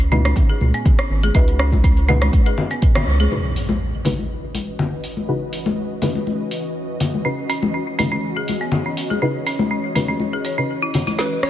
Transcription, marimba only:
0.12 C#4
0.25 C#4
0.49 G#4
0.74 B3
0.99 C#4
1.23 G#4
1.35 C#4
1.59 C#4
1.84 C#4
2.09 C#4
2.22 C#4
2.46 G#4
2.71 B3
2.96 C#4
3.20 G#4
7.25 C#4
7.49 C#4
7.74 C#4
7.99 C#4
8.12 C#4
8.37 G#4
8.61 B3
8.86 C#4
9.10 G#4
9.22 C#4
9.46 C#4
9.71 C#4
9.96 C#4
10.09 C#4
10.33 G#4
10.45 C#5
10.58 C#4
10.82 E4
11.07 E4
11.19 C#4
11.43 C#4

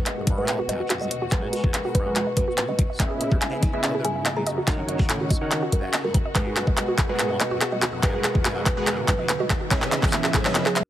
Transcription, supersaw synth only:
Already playing: G#3 G#4 A#4 B4 F#5
0.38 G#3 G#4 A#4 B4 F#5
1.32 G#3 G#4 A#4 B4 F#5
2.06 G#3 G#4 A#4 B4 F#5
3.00 C#4 G#4 B4 D#5 E5
3.73 C#4 G#4 B4 D#5 E5
4.67 D#3 D#4 A#4 C#5 F#5
5.41 D#3 D#4 A#4 C#5 F#5
6.35 G#3 G#4 A#4 B4 F#5
7.09 G#3 G#4 A#4 B4 F#5
8.03 G#3 G#4 A#4 B4 F#5
8.77 G#3 G#4 A#4 B4 F#5
9.71 C#4 G#4 B4 D#5 E5
10.45 C#4 G#4 B4 D#5 E5

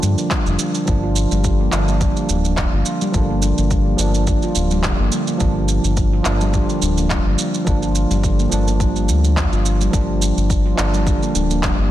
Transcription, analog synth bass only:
0.03 G2
0.47 F1
0.88 G1
1.31 G1
1.72 G1
2.29 D1
2.73 G1
3.14 G1
3.58 G1
3.99 G1
4.55 D1
4.99 G1
5.40 G1
5.84 G1
6.25 G1
6.82 D1
7.26 G1
7.67 G1
8.10 G1
8.52 G1
9.08 D2
9.52 G1
9.93 G1
10.37 G1
10.78 G1
11.35 D1
11.78 G1

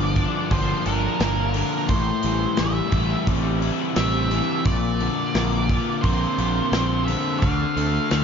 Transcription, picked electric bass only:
Already playing: G1
0.51 G1
0.86 G1
1.20 G1
1.89 A1
2.24 A1
2.59 A1
2.93 A1
3.27 A1
3.97 A1
4.66 A#1
5.35 A#1
6.04 A#1
6.38 A#1
6.72 A#1
7.43 D2
7.77 D2
8.12 D2

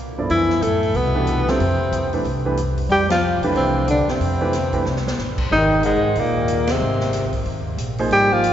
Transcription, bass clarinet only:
0.30 E3
0.63 A2
0.96 B2
1.48 C3
2.89 G3
3.09 F3
3.55 C3
3.88 D3
4.08 C3
5.51 D#3
5.84 G#2
6.18 A#2
6.70 C3
8.12 G3
8.32 F3

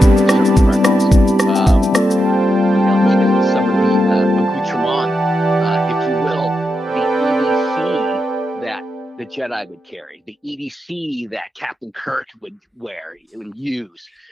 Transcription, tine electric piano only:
Already playing: C4 D4 B4
0.00 G3 B3 C4 D4 G4
0.28 G3 B3 C4 D4 E4
0.83 G3 B3 C4 D4 E4
1.39 A5
1.55 G5
1.67 E5
1.83 D5
1.93 G3 A#3 C4 F4 A4
3.02 G3 A#3 C4 F4 A#4
3.74 G3 A3 C4 F4 A4
3.81 A#3

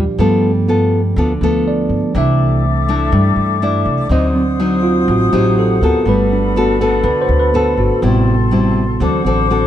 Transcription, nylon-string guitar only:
Already playing: A#2
0.19 G3 B3 F4 A4
0.68 B3 F4 A4
1.18 D3 B3 F4 A4
1.43 B3 F4 A4
2.15 C3 A3 D4 E4
2.89 A3 D4 E4
3.13 G3
3.62 A3 D4 E4
4.10 D3 F#3 C4 D#4
4.60 F#3 C4 D#4
5.09 A2
5.33 F#3 C4 D#4
5.83 B3 F#4 A4
6.07 G3
6.56 B3 F#4 A4
6.81 B3 F#4 A4
7.05 D3
7.54 B3 F#4 A4
8.02 A2 G3 C4 E4
8.51 G3 C4 E4
9.01 D3 C4 F#4 A4
9.26 C4 F#4 A4
9.50 C4 F#4 A4

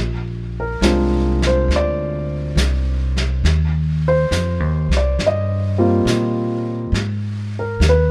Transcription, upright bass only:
Already playing: A#1
0.81 C2
1.68 D2
2.55 C2
3.44 D#2
4.31 F2
4.60 D#2
4.89 C2
5.19 G2
6.05 A#2
6.92 G#2
7.80 D#2

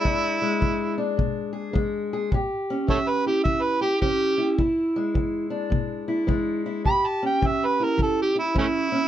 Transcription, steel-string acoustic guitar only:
Already playing: G#3
0.04 E2 D4
0.42 G#3
0.60 E3
0.98 D4
1.17 B2
1.53 G#4
1.73 E3 G#3
2.13 G#4
2.32 A2 G4
2.70 C#4
2.88 E3
3.26 E4
3.45 E3
3.81 G4
4.02 E3 C#4
4.38 E4
4.58 E2 E4
4.96 G#3
5.14 E3
5.50 D4
5.70 B2
6.08 E4
6.27 E3 G#3
6.66 E4
6.84 A2 G4
7.23 C#4
7.42 E3
7.80 E4
7.97 E3
8.35 E4
8.55 E3 C#4
8.92 C#4

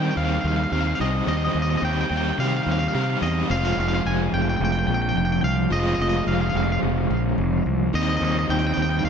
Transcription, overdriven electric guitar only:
Already playing: D#3 G3 C4 G4
0.16 D#3 G3 C4 G4
0.71 D#3 G3 C4 G4
0.99 D#3 G3 C4 G4
1.27 D#3 G3 C4 G4
1.83 D#3 G3 C4 G4
2.11 D#3 G3 C4 G4
2.38 D#3 G3 C4 G4
2.94 D#3 G3 C4 G4
3.22 D#3 G3 C4 G4
3.49 F3 G#3 C4 F4
5.70 F3 G#3 C4 F4
7.93 D#3 G3 C4 G4

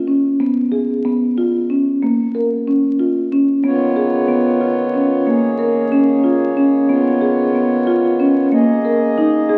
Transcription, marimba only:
0.08 C#4
0.40 B3
0.72 G#4
1.05 B3
1.38 F4
1.70 C#4
2.02 A#3
2.35 A#4
2.68 C#4
2.99 F4
3.32 C#4
3.64 B3
3.96 G#4
4.28 B3
4.61 F4
4.94 C#4
5.27 A#3
5.59 A#4
5.92 C#4
6.24 F4
6.57 C#4
6.89 B3
7.21 G#4
7.55 B3
7.87 F4
8.20 C#4
8.52 A#3
8.85 A#4
9.18 D#4
9.49 G#4

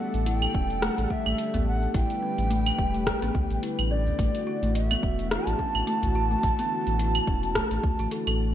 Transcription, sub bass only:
0.14 A1
0.54 E1
0.98 A1
1.26 A1
1.54 A1
1.95 A1
2.38 A1
2.78 E1
3.22 A1
3.51 A1
3.79 A1
4.19 A1
4.63 A1
5.03 E1
5.47 A1
5.75 A1
6.03 A1
6.43 A1
6.87 A1
7.27 E1
7.71 A1
7.99 A1
8.27 A1

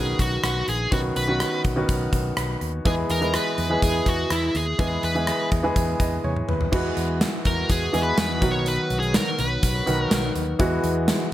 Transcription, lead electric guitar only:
Already playing: G#4
0.20 F#4
0.44 F#4
0.68 G#4
0.93 F#4
1.17 B4
2.87 G#4
3.11 A#4
3.35 B4
3.84 G#4
4.08 F#4
4.32 E4
4.56 G#4
4.80 G#4
5.04 B4
7.47 A#4
7.71 G#4
8.03 B4
8.19 B4
8.51 C#5
8.67 B4
9.00 G#4
9.16 A#4
9.40 B4
10.02 A#4

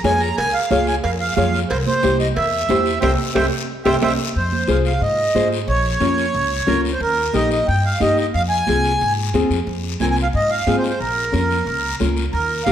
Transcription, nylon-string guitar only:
0.04 F4 G#4 C#5
0.70 F4 G#4 C#5
1.37 F4 G#4 C#5
2.03 E4 G4 C5
2.69 E4 G4 C5
3.02 G4 A#4 C5
3.35 G4 A#4 C5
3.85 G4 A#4 C5
4.02 G4 A#4 C5
4.68 F4 G#4 C5
5.35 F4 G#4 C5
6.00 C#4 F4 A#4
6.67 C#4 F4 A#4
7.34 D#4 G4 A#4
8.00 D#4 G4 A#4
8.68 C4 F4 G#4
9.34 C4 F4 G#4
10.01 C4 F4 A#4
10.67 C4 F4 G#4
11.32 C#4 F4 A#4
12.00 C#4 F4 A#4
12.66 D#4 G4 A#4

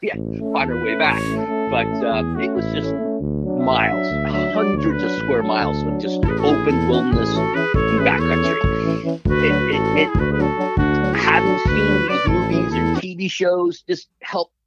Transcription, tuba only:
0.13 A1
0.59 E2
1.04 A1
1.67 A1
2.11 E2
2.57 A1
3.20 D2
3.65 A1
4.10 D2
4.72 D2
5.16 A1
5.60 D2
6.23 A1
6.68 E2
7.11 A1
7.74 A1
8.18 E2
8.63 A1
9.25 D2
9.71 A1
10.15 D2
10.77 D2
11.22 A1
11.67 D2
12.27 A1
12.71 E2

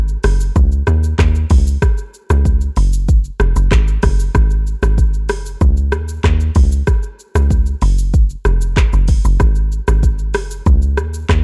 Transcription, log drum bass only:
Already playing: G#1
0.24 F#1
0.56 C#2
0.87 D#2
1.19 D#2
1.51 C#2
2.30 C#2
2.77 F#1
3.40 F1
3.56 F#1
3.71 G#1
4.03 F#1
4.35 G#1
4.83 G#1
5.30 F#1
5.61 C#2
5.93 D#2
6.24 D#2
6.56 C#2
7.35 C#2
7.82 F#1
8.45 F1
8.93 F#1
9.25 F#1
9.40 G#1
9.88 G#1
10.35 F#1
10.66 C#2
10.98 D#2
11.29 D#2

